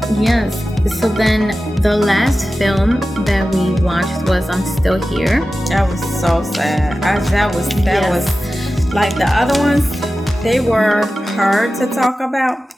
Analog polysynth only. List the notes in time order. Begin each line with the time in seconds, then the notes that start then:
Already playing: F#3 B3 E4 G#4 D#5
0.77 F#3 B3 D#4 E4 G#4
1.15 F#3 B3 E4 G#4 D#5
2.77 G3 A#3 C#4 D#4 A#4
3.15 G3 A#3 C#4 D#4 A#4
4.77 F#3 B3 C#4 D#4 A#4
5.15 F#3 B3 C#4 D#4 A#5
6.77 F#3 B3 D#4 E4 G#4
7.15 F#3 B3 E4 G#4 D#5
8.77 F#3 B3 D#4 E4 G#4
9.15 F#3 B3 E4 G#4 D#5
10.77 G3 A#3 C#4 D#4 A#4
11.15 G3 A#3 C#4 D#4 A#4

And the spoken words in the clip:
Yes. So then the last film that we watched was I'm Still Here. That was so sad. I, that was that Yes. was like the other ones. They were hard to talk about.